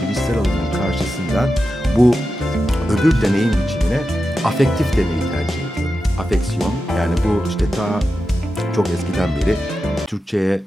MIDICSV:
0, 0, Header, 1, 9, 480
1, 0, Start_track
1, 0, Tempo, 560748
1, 381, Time_signature, 4, 2, 24, 8
1, 8610, End_track
2, 0, Start_track
2, 0, Title_t, "Lead electric guitar"
2, 0, Program_c, 0, 29
2, 0, Note_on_c, 0, 76, 94
2, 143, Note_off_c, 0, 76, 0
2, 153, Note_on_c, 0, 76, 89
2, 216, Note_off_c, 0, 76, 0
2, 390, Note_on_c, 0, 77, 99
2, 1114, Note_off_c, 0, 77, 0
2, 1117, Note_on_c, 0, 74, 79
2, 1351, Note_on_c, 0, 72, 80
2, 1356, Note_off_c, 0, 74, 0
2, 1593, Note_off_c, 0, 72, 0
2, 1597, Note_on_c, 0, 74, 76
2, 1660, Note_off_c, 0, 74, 0
2, 1837, Note_on_c, 0, 77, 84
2, 2165, Note_off_c, 0, 77, 0
2, 2549, Note_on_c, 0, 71, 78
2, 2783, Note_off_c, 0, 71, 0
2, 2786, Note_on_c, 0, 72, 85
2, 3007, Note_off_c, 0, 72, 0
2, 3026, Note_on_c, 0, 74, 90
2, 3739, Note_off_c, 0, 74, 0
2, 3743, Note_on_c, 0, 76, 106
2, 4128, Note_off_c, 0, 76, 0
2, 4128, Note_on_c, 0, 74, 106
2, 4223, Note_off_c, 0, 74, 0
2, 4227, Note_on_c, 0, 77, 101
2, 5630, Note_off_c, 0, 77, 0
2, 7829, Note_on_c, 0, 76, 83
2, 8214, Note_off_c, 0, 76, 0
2, 8214, Note_on_c, 0, 74, 83
2, 8300, Note_off_c, 0, 74, 0
2, 8303, Note_on_c, 0, 74, 82
2, 8610, Note_off_c, 0, 74, 0
2, 8610, End_track
3, 0, Start_track
3, 0, Title_t, "Grand piano"
3, 0, Program_c, 1, 0
3, 0, Control_c, 1, 64, 127
3, 0, Note_on_c, 1, 62, 66
3, 0, Note_on_c, 1, 64, 60
3, 0, Note_on_c, 1, 67, 59
3, 0, Note_on_c, 1, 72, 70
3, 135, Note_off_c, 1, 62, 0
3, 135, Note_on_c, 1, 62, 71
3, 138, Note_off_c, 1, 64, 0
3, 138, Note_on_c, 1, 64, 69
3, 144, Note_off_c, 1, 67, 0
3, 144, Note_on_c, 1, 67, 73
3, 145, Note_off_c, 1, 72, 0
3, 145, Note_on_c, 1, 72, 83
3, 328, Note_off_c, 1, 62, 0
3, 329, Note_off_c, 1, 64, 0
3, 332, Note_off_c, 1, 67, 0
3, 333, Note_off_c, 1, 72, 0
3, 380, Note_on_c, 1, 62, 71
3, 383, Note_on_c, 1, 65, 63
3, 388, Note_on_c, 1, 69, 66
3, 391, Note_on_c, 1, 72, 78
3, 393, Control_c, 1, 64, 0
3, 537, Control_c, 1, 64, 127
3, 570, Note_off_c, 1, 62, 0
3, 572, Note_off_c, 1, 65, 0
3, 574, Note_off_c, 1, 69, 0
3, 576, Note_off_c, 1, 72, 0
3, 621, Note_on_c, 1, 62, 64
3, 622, Note_on_c, 1, 65, 61
3, 626, Note_on_c, 1, 69, 62
3, 629, Note_on_c, 1, 72, 71
3, 1380, Note_off_c, 1, 62, 0
3, 1381, Note_off_c, 1, 65, 0
3, 1382, Note_off_c, 1, 69, 0
3, 1384, Note_off_c, 1, 72, 0
3, 2058, Note_on_c, 1, 62, 73
3, 2060, Note_on_c, 1, 65, 70
3, 2064, Note_on_c, 1, 69, 67
3, 2067, Note_on_c, 1, 72, 80
3, 2249, Note_off_c, 1, 62, 0
3, 2251, Note_off_c, 1, 65, 0
3, 2252, Note_off_c, 1, 69, 0
3, 2254, Note_off_c, 1, 72, 0
3, 2297, Note_on_c, 1, 60, 89
3, 2299, Note_on_c, 1, 64, 79
3, 2304, Note_on_c, 1, 69, 82
3, 2308, Note_on_c, 1, 71, 95
3, 2311, Control_c, 1, 64, 0
3, 2453, Control_c, 1, 64, 127
3, 2489, Note_off_c, 1, 60, 0
3, 2490, Note_off_c, 1, 64, 0
3, 2492, Note_off_c, 1, 69, 0
3, 2494, Note_off_c, 1, 71, 0
3, 2541, Note_on_c, 1, 60, 64
3, 2544, Note_on_c, 1, 64, 61
3, 2547, Note_on_c, 1, 69, 63
3, 2551, Note_on_c, 1, 71, 73
3, 3300, Note_off_c, 1, 60, 0
3, 3301, Note_off_c, 1, 64, 0
3, 3303, Note_off_c, 1, 69, 0
3, 3305, Note_off_c, 1, 71, 0
3, 3979, Note_on_c, 1, 60, 75
3, 3982, Note_on_c, 1, 64, 69
3, 3984, Note_on_c, 1, 69, 71
3, 3988, Note_on_c, 1, 71, 80
3, 4170, Note_off_c, 1, 60, 0
3, 4171, Note_off_c, 1, 64, 0
3, 4172, Note_off_c, 1, 69, 0
3, 4174, Note_off_c, 1, 71, 0
3, 4214, Note_on_c, 1, 64, 72
3, 4218, Note_on_c, 1, 65, 67
3, 4221, Note_on_c, 1, 69, 66
3, 4226, Note_on_c, 1, 72, 75
3, 4230, Control_c, 1, 64, 0
3, 4392, Control_c, 1, 64, 127
3, 4407, Note_off_c, 1, 64, 0
3, 4409, Note_off_c, 1, 65, 0
3, 4411, Note_off_c, 1, 69, 0
3, 4413, Note_off_c, 1, 72, 0
3, 4456, Note_on_c, 1, 60, 66
3, 4460, Note_on_c, 1, 65, 56
3, 4463, Note_on_c, 1, 69, 60
3, 4468, Note_on_c, 1, 72, 72
3, 5217, Note_off_c, 1, 60, 0
3, 5219, Note_off_c, 1, 65, 0
3, 5221, Note_off_c, 1, 69, 0
3, 5223, Note_off_c, 1, 72, 0
3, 5656, Note_on_c, 1, 81, 70
3, 5882, Note_off_c, 1, 81, 0
3, 5892, Note_on_c, 1, 64, 90
3, 5896, Note_on_c, 1, 65, 81
3, 5897, Note_on_c, 1, 79, 72
3, 5901, Note_on_c, 1, 69, 80
3, 5904, Note_on_c, 1, 74, 96
3, 6086, Note_off_c, 1, 64, 0
3, 6089, Note_off_c, 1, 65, 0
3, 6091, Note_off_c, 1, 69, 0
3, 6092, Note_off_c, 1, 74, 0
3, 6122, Note_off_c, 1, 79, 0
3, 6130, Note_on_c, 1, 64, 82
3, 6134, Note_on_c, 1, 65, 73
3, 6137, Note_on_c, 1, 69, 75
3, 6142, Note_on_c, 1, 71, 69
3, 6152, Control_c, 1, 64, 0
3, 6197, Note_off_c, 1, 71, 0
3, 6197, Note_on_c, 1, 72, 86
3, 6285, Control_c, 1, 64, 127
3, 6895, Note_off_c, 1, 64, 0
3, 6896, Note_off_c, 1, 65, 0
3, 6898, Note_off_c, 1, 69, 0
3, 6928, Note_off_c, 1, 72, 0
3, 7333, Note_on_c, 1, 64, 87
3, 7336, Note_on_c, 1, 65, 79
3, 7339, Note_on_c, 1, 69, 74
3, 7344, Note_on_c, 1, 72, 89
3, 7906, Note_off_c, 1, 64, 0
3, 7908, Note_off_c, 1, 65, 0
3, 7909, Note_off_c, 1, 69, 0
3, 7912, Note_off_c, 1, 72, 0
3, 8056, Note_on_c, 1, 62, 63
3, 8059, Note_on_c, 1, 64, 63
3, 8064, Note_on_c, 1, 69, 56
3, 8067, Note_on_c, 1, 74, 73
3, 8071, Control_c, 1, 64, 0
3, 8203, Control_c, 1, 64, 127
3, 8343, Note_off_c, 1, 62, 0
3, 8345, Note_off_c, 1, 64, 0
3, 8347, Note_off_c, 1, 69, 0
3, 8348, Note_off_c, 1, 74, 0
3, 8414, Note_on_c, 1, 62, 64
3, 8417, Note_on_c, 1, 64, 57
3, 8421, Note_on_c, 1, 69, 59
3, 8426, Note_on_c, 1, 72, 74
3, 8607, Note_off_c, 1, 62, 0
3, 8609, Note_off_c, 1, 64, 0
3, 8610, Note_off_c, 1, 69, 0
3, 8610, Note_off_c, 1, 72, 0
3, 8610, End_track
4, 0, Start_track
4, 0, Title_t, "Ambient pad"
4, 0, Program_c, 2, 92
4, 0, Note_on_c, 2, 48, 76
4, 0, Note_on_c, 2, 60, 68
4, 0, Note_on_c, 2, 62, 73
4, 0, Note_on_c, 2, 76, 71
4, 345, Note_off_c, 2, 76, 0
4, 362, Note_off_c, 2, 48, 0
4, 362, Note_off_c, 2, 62, 0
4, 383, Note_on_c, 2, 50, 81
4, 384, Note_on_c, 2, 57, 68
4, 384, Note_on_c, 2, 65, 85
4, 2266, Note_off_c, 2, 60, 0
4, 2283, Note_off_c, 2, 50, 0
4, 2283, Note_off_c, 2, 65, 0
4, 2302, Note_on_c, 2, 48, 79
4, 2302, Note_on_c, 2, 71, 86
4, 4188, Note_off_c, 2, 57, 0
4, 4202, Note_off_c, 2, 48, 0
4, 4202, Note_off_c, 2, 71, 0
4, 4220, Note_on_c, 2, 53, 75
4, 4220, Note_on_c, 2, 60, 70
4, 4222, Note_on_c, 2, 65, 75
4, 4222, Note_on_c, 2, 69, 87
4, 6121, Note_off_c, 2, 53, 0
4, 6122, Note_off_c, 2, 60, 0
4, 6122, Note_off_c, 2, 65, 0
4, 6122, Note_off_c, 2, 69, 0
4, 6136, Note_on_c, 2, 53, 75
4, 6137, Note_on_c, 2, 60, 70
4, 6137, Note_on_c, 2, 69, 82
4, 6137, Note_on_c, 2, 76, 66
4, 8039, Note_off_c, 2, 53, 0
4, 8040, Note_off_c, 2, 60, 0
4, 8040, Note_off_c, 2, 69, 0
4, 8040, Note_off_c, 2, 76, 0
4, 8057, Note_on_c, 2, 50, 76
4, 8057, Note_on_c, 2, 62, 65
4, 8058, Note_on_c, 2, 69, 84
4, 8059, Note_on_c, 2, 64, 68
4, 8610, Note_off_c, 2, 50, 0
4, 8610, Note_off_c, 2, 62, 0
4, 8610, Note_off_c, 2, 64, 0
4, 8610, Note_off_c, 2, 69, 0
4, 8610, End_track
5, 0, Start_track
5, 0, Title_t, "Clean electric guitar"
5, 0, Program_c, 3, 27
5, 23, Note_on_c, 3, 60, 73
5, 123, Note_off_c, 3, 60, 0
5, 143, Note_on_c, 3, 60, 77
5, 243, Note_off_c, 3, 60, 0
5, 382, Note_on_c, 3, 57, 88
5, 482, Note_off_c, 3, 57, 0
5, 619, Note_on_c, 3, 53, 82
5, 721, Note_off_c, 3, 53, 0
5, 1102, Note_on_c, 3, 57, 73
5, 1202, Note_off_c, 3, 57, 0
5, 1581, Note_on_c, 3, 60, 68
5, 1682, Note_off_c, 3, 60, 0
5, 1821, Note_on_c, 3, 60, 84
5, 1922, Note_off_c, 3, 60, 0
5, 2177, Note_on_c, 3, 57, 72
5, 2280, Note_off_c, 3, 57, 0
5, 2538, Note_on_c, 3, 55, 77
5, 2640, Note_off_c, 3, 55, 0
5, 2660, Note_on_c, 3, 57, 76
5, 2761, Note_off_c, 3, 57, 0
5, 2900, Note_on_c, 3, 59, 79
5, 3001, Note_off_c, 3, 59, 0
5, 3018, Note_on_c, 3, 60, 79
5, 3120, Note_off_c, 3, 60, 0
5, 3379, Note_on_c, 3, 62, 72
5, 3480, Note_off_c, 3, 62, 0
5, 3499, Note_on_c, 3, 64, 76
5, 3600, Note_off_c, 3, 64, 0
5, 3860, Note_on_c, 3, 60, 74
5, 3961, Note_off_c, 3, 60, 0
5, 3981, Note_on_c, 3, 60, 78
5, 4082, Note_off_c, 3, 60, 0
5, 4221, Note_on_c, 3, 57, 84
5, 4321, Note_off_c, 3, 57, 0
5, 4460, Note_on_c, 3, 60, 79
5, 4561, Note_off_c, 3, 60, 0
5, 4937, Note_on_c, 3, 62, 74
5, 5039, Note_off_c, 3, 62, 0
5, 5420, Note_on_c, 3, 60, 72
5, 5521, Note_off_c, 3, 60, 0
5, 5658, Note_on_c, 3, 57, 86
5, 5760, Note_off_c, 3, 57, 0
5, 6019, Note_on_c, 3, 53, 63
5, 6120, Note_off_c, 3, 53, 0
5, 6378, Note_on_c, 3, 53, 71
5, 6480, Note_off_c, 3, 53, 0
5, 6499, Note_on_c, 3, 55, 68
5, 6601, Note_off_c, 3, 55, 0
5, 6740, Note_on_c, 3, 57, 72
5, 6841, Note_off_c, 3, 57, 0
5, 6860, Note_on_c, 3, 60, 75
5, 6961, Note_off_c, 3, 60, 0
5, 7217, Note_on_c, 3, 62, 69
5, 7319, Note_off_c, 3, 62, 0
5, 7338, Note_on_c, 3, 64, 69
5, 7440, Note_off_c, 3, 64, 0
5, 7698, Note_on_c, 3, 60, 67
5, 7800, Note_off_c, 3, 60, 0
5, 7818, Note_on_c, 3, 60, 71
5, 7920, Note_off_c, 3, 60, 0
5, 8298, Note_on_c, 3, 52, 67
5, 8400, Note_off_c, 3, 52, 0
5, 8418, Note_on_c, 3, 55, 69
5, 8520, Note_off_c, 3, 55, 0
5, 8610, End_track
6, 0, Start_track
6, 0, Title_t, "Fingered electric bass"
6, 0, Program_c, 4, 33
6, 140, Note_on_c, 4, 36, 95
6, 231, Note_off_c, 4, 36, 0
6, 263, Note_on_c, 4, 37, 92
6, 352, Note_off_c, 4, 37, 0
6, 383, Note_on_c, 4, 38, 105
6, 653, Note_off_c, 4, 38, 0
6, 742, Note_on_c, 4, 36, 81
6, 922, Note_off_c, 4, 36, 0
6, 1102, Note_on_c, 4, 36, 85
6, 1282, Note_off_c, 4, 36, 0
6, 1583, Note_on_c, 4, 38, 91
6, 1763, Note_off_c, 4, 38, 0
6, 1822, Note_on_c, 4, 50, 99
6, 1912, Note_off_c, 4, 50, 0
6, 2059, Note_on_c, 4, 38, 95
6, 2150, Note_off_c, 4, 38, 0
6, 2180, Note_on_c, 4, 39, 84
6, 2271, Note_off_c, 4, 39, 0
6, 2301, Note_on_c, 4, 40, 105
6, 2571, Note_off_c, 4, 40, 0
6, 2663, Note_on_c, 4, 45, 87
6, 2842, Note_off_c, 4, 45, 0
6, 3022, Note_on_c, 4, 43, 94
6, 3202, Note_off_c, 4, 43, 0
6, 3500, Note_on_c, 4, 40, 90
6, 3680, Note_off_c, 4, 40, 0
6, 3742, Note_on_c, 4, 52, 99
6, 3832, Note_off_c, 4, 52, 0
6, 3981, Note_on_c, 4, 40, 91
6, 4071, Note_off_c, 4, 40, 0
6, 4102, Note_on_c, 4, 40, 76
6, 4192, Note_off_c, 4, 40, 0
6, 4219, Note_on_c, 4, 41, 104
6, 4490, Note_off_c, 4, 41, 0
6, 4577, Note_on_c, 4, 40, 84
6, 4759, Note_off_c, 4, 40, 0
6, 4939, Note_on_c, 4, 40, 87
6, 5120, Note_off_c, 4, 40, 0
6, 5180, Note_on_c, 4, 41, 95
6, 5361, Note_off_c, 4, 41, 0
6, 5540, Note_on_c, 4, 45, 83
6, 5631, Note_off_c, 4, 45, 0
6, 5659, Note_on_c, 4, 36, 88
6, 5750, Note_off_c, 4, 36, 0
6, 5901, Note_on_c, 4, 40, 91
6, 6081, Note_off_c, 4, 40, 0
6, 6139, Note_on_c, 4, 41, 101
6, 6410, Note_off_c, 4, 41, 0
6, 6500, Note_on_c, 4, 38, 75
6, 6591, Note_off_c, 4, 38, 0
6, 6860, Note_on_c, 4, 40, 82
6, 7040, Note_off_c, 4, 40, 0
6, 7100, Note_on_c, 4, 41, 95
6, 7281, Note_off_c, 4, 41, 0
6, 7339, Note_on_c, 4, 45, 84
6, 7520, Note_off_c, 4, 45, 0
6, 7579, Note_on_c, 4, 41, 83
6, 7760, Note_off_c, 4, 41, 0
6, 7819, Note_on_c, 4, 37, 85
6, 7999, Note_off_c, 4, 37, 0
6, 8059, Note_on_c, 4, 38, 93
6, 8240, Note_off_c, 4, 38, 0
6, 8419, Note_on_c, 4, 38, 88
6, 8600, Note_off_c, 4, 38, 0
6, 8610, End_track
7, 0, Start_track
7, 0, Title_t, "Muted clean electric guitar strokes"
7, 743, Note_on_c, 9, 29, 43
7, 828, Note_off_c, 9, 29, 0
7, 2057, Note_on_c, 9, 29, 45
7, 2143, Note_off_c, 9, 29, 0
7, 2418, Note_on_c, 9, 29, 43
7, 2503, Note_off_c, 9, 29, 0
7, 2779, Note_on_c, 9, 29, 42
7, 2865, Note_off_c, 9, 29, 0
7, 3259, Note_on_c, 9, 29, 48
7, 3344, Note_off_c, 9, 29, 0
7, 3740, Note_on_c, 9, 29, 47
7, 3825, Note_off_c, 9, 29, 0
7, 4581, Note_on_c, 9, 29, 45
7, 4666, Note_off_c, 9, 29, 0
7, 5899, Note_on_c, 9, 29, 44
7, 5984, Note_off_c, 9, 29, 0
7, 6259, Note_on_c, 9, 29, 43
7, 6345, Note_off_c, 9, 29, 0
7, 6620, Note_on_c, 9, 29, 38
7, 6706, Note_off_c, 9, 29, 0
7, 7099, Note_on_c, 9, 29, 43
7, 7185, Note_off_c, 9, 29, 0
7, 7577, Note_on_c, 9, 29, 44
7, 7663, Note_off_c, 9, 29, 0
7, 8179, Note_on_c, 9, 29, 41
7, 8265, Note_off_c, 9, 29, 0
7, 8537, Note_on_c, 9, 29, 41
7, 8610, Note_off_c, 9, 29, 0
7, 8610, End_track
8, 0, Start_track
8, 0, Title_t, "Muted fingered electric bass strokes"
8, 5420, Note_on_c, 9, 29, 45
8, 5506, Note_off_c, 9, 29, 0
8, 8610, End_track
9, 0, Start_track
9, 0, Title_t, "Drums"
9, 145, Note_on_c, 9, 46, 66
9, 231, Note_off_c, 9, 46, 0
9, 382, Note_on_c, 9, 42, 86
9, 383, Note_on_c, 9, 36, 112
9, 467, Note_off_c, 9, 42, 0
9, 468, Note_off_c, 9, 36, 0
9, 624, Note_on_c, 9, 42, 81
9, 709, Note_off_c, 9, 42, 0
9, 860, Note_on_c, 9, 38, 100
9, 860, Note_on_c, 9, 42, 78
9, 945, Note_off_c, 9, 42, 0
9, 946, Note_off_c, 9, 38, 0
9, 980, Note_on_c, 9, 42, 63
9, 1066, Note_off_c, 9, 42, 0
9, 1103, Note_on_c, 9, 42, 76
9, 1189, Note_off_c, 9, 42, 0
9, 1337, Note_on_c, 9, 42, 93
9, 1342, Note_on_c, 9, 36, 84
9, 1423, Note_off_c, 9, 42, 0
9, 1427, Note_off_c, 9, 36, 0
9, 1578, Note_on_c, 9, 42, 69
9, 1582, Note_on_c, 9, 36, 87
9, 1664, Note_off_c, 9, 42, 0
9, 1667, Note_off_c, 9, 36, 0
9, 1701, Note_on_c, 9, 42, 55
9, 1787, Note_off_c, 9, 42, 0
9, 1820, Note_on_c, 9, 42, 97
9, 1821, Note_on_c, 9, 38, 117
9, 1906, Note_off_c, 9, 38, 0
9, 1906, Note_off_c, 9, 42, 0
9, 2062, Note_on_c, 9, 46, 66
9, 2148, Note_off_c, 9, 46, 0
9, 2301, Note_on_c, 9, 36, 111
9, 2301, Note_on_c, 9, 42, 88
9, 2387, Note_off_c, 9, 36, 0
9, 2387, Note_off_c, 9, 42, 0
9, 2545, Note_on_c, 9, 42, 76
9, 2630, Note_off_c, 9, 42, 0
9, 2663, Note_on_c, 9, 36, 99
9, 2749, Note_off_c, 9, 36, 0
9, 2780, Note_on_c, 9, 38, 105
9, 2780, Note_on_c, 9, 42, 77
9, 2865, Note_off_c, 9, 42, 0
9, 2866, Note_off_c, 9, 38, 0
9, 2900, Note_on_c, 9, 42, 61
9, 2985, Note_off_c, 9, 42, 0
9, 3022, Note_on_c, 9, 36, 96
9, 3023, Note_on_c, 9, 42, 75
9, 3107, Note_off_c, 9, 36, 0
9, 3108, Note_off_c, 9, 42, 0
9, 3259, Note_on_c, 9, 42, 97
9, 3262, Note_on_c, 9, 36, 88
9, 3344, Note_off_c, 9, 42, 0
9, 3347, Note_off_c, 9, 36, 0
9, 3500, Note_on_c, 9, 42, 70
9, 3585, Note_off_c, 9, 42, 0
9, 3621, Note_on_c, 9, 42, 56
9, 3706, Note_off_c, 9, 42, 0
9, 3739, Note_on_c, 9, 38, 117
9, 3739, Note_on_c, 9, 42, 96
9, 3824, Note_off_c, 9, 42, 0
9, 3825, Note_off_c, 9, 38, 0
9, 3980, Note_on_c, 9, 46, 66
9, 4066, Note_off_c, 9, 46, 0
9, 4218, Note_on_c, 9, 42, 91
9, 4220, Note_on_c, 9, 36, 113
9, 4304, Note_off_c, 9, 42, 0
9, 4305, Note_off_c, 9, 36, 0
9, 4458, Note_on_c, 9, 42, 82
9, 4544, Note_off_c, 9, 42, 0
9, 4696, Note_on_c, 9, 38, 104
9, 4696, Note_on_c, 9, 42, 76
9, 4782, Note_off_c, 9, 38, 0
9, 4782, Note_off_c, 9, 42, 0
9, 4939, Note_on_c, 9, 42, 74
9, 5025, Note_off_c, 9, 42, 0
9, 5175, Note_on_c, 9, 42, 94
9, 5180, Note_on_c, 9, 36, 85
9, 5261, Note_off_c, 9, 42, 0
9, 5265, Note_off_c, 9, 36, 0
9, 5414, Note_on_c, 9, 42, 70
9, 5419, Note_on_c, 9, 36, 81
9, 5499, Note_off_c, 9, 42, 0
9, 5505, Note_off_c, 9, 36, 0
9, 5538, Note_on_c, 9, 42, 53
9, 5624, Note_off_c, 9, 42, 0
9, 5655, Note_on_c, 9, 42, 95
9, 5656, Note_on_c, 9, 38, 113
9, 5741, Note_off_c, 9, 42, 0
9, 5742, Note_off_c, 9, 38, 0
9, 5900, Note_on_c, 9, 46, 61
9, 5985, Note_off_c, 9, 46, 0
9, 6136, Note_on_c, 9, 42, 83
9, 6138, Note_on_c, 9, 36, 103
9, 6222, Note_off_c, 9, 42, 0
9, 6224, Note_off_c, 9, 36, 0
9, 6379, Note_on_c, 9, 42, 78
9, 6465, Note_off_c, 9, 42, 0
9, 6501, Note_on_c, 9, 36, 90
9, 6586, Note_off_c, 9, 36, 0
9, 6615, Note_on_c, 9, 42, 73
9, 6616, Note_on_c, 9, 38, 98
9, 6701, Note_off_c, 9, 38, 0
9, 6701, Note_off_c, 9, 42, 0
9, 6858, Note_on_c, 9, 42, 70
9, 6859, Note_on_c, 9, 36, 90
9, 6944, Note_off_c, 9, 42, 0
9, 6945, Note_off_c, 9, 36, 0
9, 7096, Note_on_c, 9, 42, 91
9, 7100, Note_on_c, 9, 36, 80
9, 7181, Note_off_c, 9, 42, 0
9, 7185, Note_off_c, 9, 36, 0
9, 7337, Note_on_c, 9, 42, 64
9, 7422, Note_off_c, 9, 42, 0
9, 7578, Note_on_c, 9, 42, 92
9, 7579, Note_on_c, 9, 38, 115
9, 7664, Note_off_c, 9, 38, 0
9, 7664, Note_off_c, 9, 42, 0
9, 7820, Note_on_c, 9, 42, 64
9, 7905, Note_off_c, 9, 42, 0
9, 8058, Note_on_c, 9, 36, 104
9, 8058, Note_on_c, 9, 49, 81
9, 8144, Note_off_c, 9, 36, 0
9, 8144, Note_off_c, 9, 49, 0
9, 8178, Note_on_c, 9, 42, 43
9, 8264, Note_off_c, 9, 42, 0
9, 8299, Note_on_c, 9, 42, 76
9, 8385, Note_off_c, 9, 42, 0
9, 8420, Note_on_c, 9, 42, 50
9, 8506, Note_off_c, 9, 42, 0
9, 8538, Note_on_c, 9, 38, 96
9, 8610, Note_off_c, 9, 38, 0
9, 8610, End_track
0, 0, End_of_file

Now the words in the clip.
bilişsel olanın karşısında bu öbür deneyim biçimine afektif demeyi tercih ediyorum. Afeksiyon yani bu işte ta çok eskiden beri Türkçe'ye